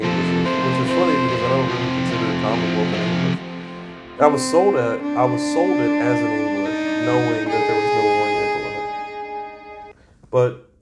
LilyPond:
<<
  \new Staff \with { instrumentName = "Cello" } { \time 4/4 \key f \dorian \tempo 4 = 72 a'8 c''8 c''4 r2 | r4 c'4 d'2 | ees'4 aes'2 r4 | }
  \new Staff \with { instrumentName = "Distorted electric guitar" } { \clef bass \time 4/4 \key f \dorian <f, c f>8 <f, c f>8 <f, c f>8 <f, c f>8 <f, c f>8 <f, c f>8 <f, c f>8 <f, c f>8 | r1 | r1 | }
>>